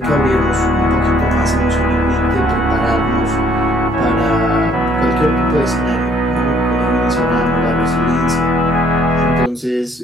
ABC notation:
X:1
M:3/4
L:1/8
Q:1/4=76
K:E
V:1 name="Pipe organ"
[Ff]3 [Ee] [EBe]2 | [Ff]4 [Ece]2 | [EBe]2 [DBd]2 [DBd]2 | [EBe]4 [Geg]2 |]
V:2 name="Pipe organ" clef=bass
[=D,,,=D,,G,B,E]6 | [C,,,C,,A,CE]4 [A,,,A,,A,C]2 | [B,,,B,,F,B,]6 | [E,,,E,,E,G,B,]6 |]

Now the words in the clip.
que abrirnos un poquito más emocionalmente, prepararnos para cualquier tipo de escenario, ¿no? Como mencionábamos, la resiliencia. Entonces,